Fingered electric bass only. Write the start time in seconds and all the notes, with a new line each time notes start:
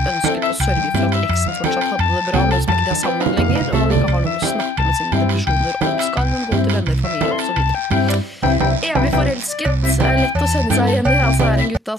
0.60 C2
0.94 G2
1.29 F2
1.99 F2
2.34 C2
2.68 F2
3.38 F2
3.73 C2
4.07 C2
4.78 C2
5.12 G2
5.47 C2
6.17 C2
6.52 G2
6.87 C2
7.56 C2
7.91 G2
8.43 C2
8.61 C2
8.96 C2
9.13 C2
9.65 C2
10.35 E2
10.70 G2
11.05 C2